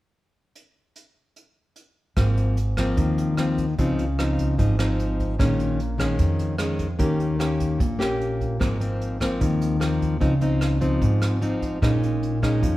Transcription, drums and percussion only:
0.55 closed hi-hat soft
0.96 closed hi-hat soft
1.36 closed hi-hat soft
1.76 closed hi-hat soft
2.17 kick soft
2.17 cross-stick soft
2.17 closed hi-hat soft
2.37 closed hi-hat soft
2.57 closed hi-hat soft
2.77 kick soft
2.77 cross-stick soft
2.77 closed hi-hat soft
2.97 kick soft
2.97 closed hi-hat soft
3.18 closed hi-hat soft
3.37 cross-stick soft
3.37 closed hi-hat soft
3.58 kick soft
3.58 closed hi-hat soft
3.78 kick soft
3.78 closed hi-hat soft
3.99 closed hi-hat soft
4.19 cross-stick soft
4.19 closed hi-hat soft
4.39 kick soft
4.39 closed hi-hat soft
4.59 kick soft
4.59 closed hi-hat soft
4.79 cross-stick soft
4.79 closed hi-hat soft
5.00 closed hi-hat soft
5.20 kick soft
5.20 closed hi-hat soft
5.40 kick soft
5.40 cross-stick soft
5.40 closed hi-hat soft
5.60 closed hi-hat soft
5.80 closed hi-hat soft
5.99 kick soft
5.99 cross-stick soft
5.99 closed hi-hat soft
6.19 kick soft
6.19 closed hi-hat soft
6.39 closed hi-hat soft
6.58 cross-stick soft
6.58 closed hi-hat soft
6.79 kick soft
6.79 closed hi-hat soft
6.99 kick soft
6.99 closed hi-hat soft
7.20 closed hi-hat soft
7.40 cross-stick soft
7.40 closed hi-hat soft
7.60 kick soft
7.60 closed hi-hat soft
7.80 kick soft
7.80 closed hi-hat soft
8.01 cross-stick soft
8.01 closed hi-hat soft
8.21 closed hi-hat soft
8.41 kick soft
8.41 closed hi-hat soft
8.61 kick soft
8.61 cross-stick soft
8.61 closed hi-hat soft
8.81 closed hi-hat soft
9.01 closed hi-hat soft
9.21 kick soft
9.21 cross-stick soft
9.21 closed hi-hat soft
9.41 kick soft
9.41 closed hi-hat soft
9.61 closed hi-hat soft
9.81 cross-stick soft
9.81 closed hi-hat soft
10.01 kick soft
10.01 closed hi-hat soft
10.21 kick soft
10.21 closed hi-hat soft
10.41 closed hi-hat soft
10.61 cross-stick soft
10.61 closed hi-hat soft
10.81 kick soft
10.81 closed hi-hat soft
11.02 kick soft
11.02 closed hi-hat soft
11.22 cross-stick soft
11.22 closed hi-hat soft
11.42 closed hi-hat soft
11.62 kick soft
11.62 closed hi-hat soft
11.82 kick soft
11.82 cross-stick soft
11.82 closed hi-hat soft
12.03 closed hi-hat soft
12.23 closed hi-hat soft
12.43 kick soft
12.43 cross-stick soft
12.43 closed hi-hat soft
12.63 kick soft
12.63 closed hi-hat soft

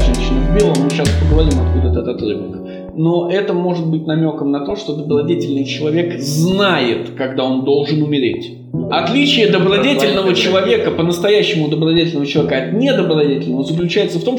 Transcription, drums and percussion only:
0.14 closed hi-hat medium
0.60 closed hi-hat medium
0.75 closed hi-hat medium
0.90 closed hi-hat medium
1.05 snare loud
1.05 closed hi-hat medium
1.31 kick medium
1.51 closed hi-hat medium
2.89 finger snap loud
4.70 finger snap loud
6.52 finger snap loud
8.34 finger snap loud
10.15 finger snap loud
11.97 finger snap loud
13.79 finger snap loud

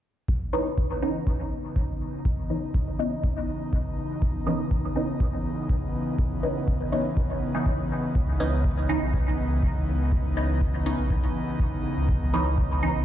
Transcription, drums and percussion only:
0.28 kick loud
0.78 kick loud
1.27 kick loud
1.76 kick loud
2.25 kick loud
2.74 kick loud
3.24 kick loud
3.73 kick medium
4.22 kick loud
4.71 kick loud
5.20 kick loud
5.69 kick loud
6.19 kick loud
6.68 kick loud
7.17 kick loud
7.66 kick loud
8.15 kick loud
8.64 kick loud
9.14 kick loud
9.63 kick loud
10.12 kick loud
10.61 kick medium
11.10 kick loud
11.60 kick medium
12.09 kick loud
12.58 kick medium

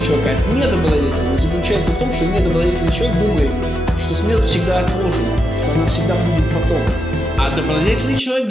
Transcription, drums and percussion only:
0.00 snare loud
0.00 closed hi-hat medium
0.13 snare loud
0.13 open hi-hat loud
0.26 snare medium
0.26 closed hi-hat soft
0.39 kick loud
0.39 closed hi-hat loud
0.39 crash loud
0.50 snare soft
0.50 closed hi-hat medium
0.50 high tom medium
0.64 open hi-hat loud
0.76 closed hi-hat medium
0.88 kick loud
0.88 snare loud
0.88 clap medium
0.88 closed hi-hat loud
1.01 closed hi-hat medium
1.12 clap medium
1.12 open hi-hat medium
1.26 closed hi-hat medium
1.38 kick loud
1.38 closed hi-hat loud
1.51 closed hi-hat medium
1.63 open hi-hat loud
1.75 closed hi-hat medium
1.75 high tom medium
1.88 kick loud
1.88 snare loud
1.88 clap medium
1.88 closed hi-hat loud
2.01 closed hi-hat medium
2.01 high tom medium
2.13 open hi-hat loud
2.26 closed hi-hat medium
2.38 kick loud
2.38 closed hi-hat loud
2.50 snare soft
2.50 closed hi-hat medium
2.50 high tom medium
2.63 kick medium
2.63 open hi-hat loud
2.75 closed hi-hat medium
2.88 kick loud
2.88 snare loud
2.88 clap medium
2.88 closed hi-hat loud
3.00 closed hi-hat medium
3.13 open hi-hat loud
3.13 high tom medium
3.26 closed hi-hat medium
3.38 kick loud
3.38 closed hi-hat loud
3.51 closed hi-hat medium
3.63 open hi-hat loud
3.75 closed hi-hat medium
3.88 kick loud
3.88 snare loud
3.88 clap medium
3.88 closed hi-hat loud
4.01 closed hi-hat medium
4.13 open hi-hat medium
4.26 closed hi-hat medium
4.38 kick loud
4.38 closed hi-hat loud
4.50 snare soft
4.50 closed hi-hat medium
4.50 high tom medium
4.63 open hi-hat medium
4.75 closed hi-hat medium
4.88 kick loud
4.88 snare loud
4.88 clap medium
4.88 closed hi-hat medium
5.01 closed hi-hat medium
5.13 clap medium
5.13 open hi-hat loud
5.25 closed hi-hat medium
5.38 kick loud
5.38 closed hi-hat medium
5.51 closed hi-hat medium
5.63 open hi-hat loud
5.75 closed hi-hat medium
5.75 high tom medium
5.88 kick loud
5.88 snare loud
5.88 clap medium
5.88 closed hi-hat loud
6.00 closed hi-hat medium
6.00 high tom medium
6.13 open hi-hat medium
6.25 closed hi-hat medium
6.38 kick loud
6.38 closed hi-hat loud
6.50 snare soft
6.50 closed hi-hat medium
6.50 high tom medium
6.63 kick medium
6.63 open hi-hat loud
6.76 closed hi-hat medium
6.87 kick loud
6.87 snare loud
6.87 clap loud
6.87 closed hi-hat loud
7.01 closed hi-hat medium
7.13 open hi-hat loud
7.13 high tom medium
7.24 closed hi-hat medium
7.38 kick loud
7.38 closed hi-hat loud
7.50 closed hi-hat medium
7.63 open hi-hat loud
7.75 closed hi-hat medium
7.88 kick loud
7.88 snare loud
7.88 clap medium
7.88 closed hi-hat medium
8.01 closed hi-hat medium
8.13 open hi-hat loud

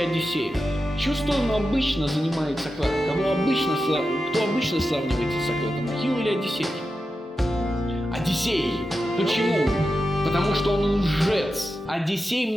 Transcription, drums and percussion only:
0.55 kick medium
0.55 ride soft
1.31 snare medium
1.31 ride soft
2.07 snare soft
2.32 snare medium
2.57 snare medium
2.82 kick loud
2.82 closed hi-hat medium
3.59 closed hi-hat medium
4.34 snare medium
4.34 closed hi-hat medium
5.10 kick medium
5.10 closed hi-hat medium
5.87 closed hi-hat medium
6.63 snare medium
6.63 closed hi-hat medium
7.39 kick loud
7.39 closed hi-hat medium
8.15 closed hi-hat medium
8.91 snare medium
8.91 closed hi-hat medium
9.67 kick loud
9.67 closed hi-hat medium
10.44 closed hi-hat medium
11.20 snare medium
11.20 closed hi-hat medium

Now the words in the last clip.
Одиссея. Чью сторону обычно занимает Сократ? Кого обычно, кто обычно сравнивается с Сократом? Ахилл или Одиссей? Одиссей. Почему? Потому что он лжец. Одиссей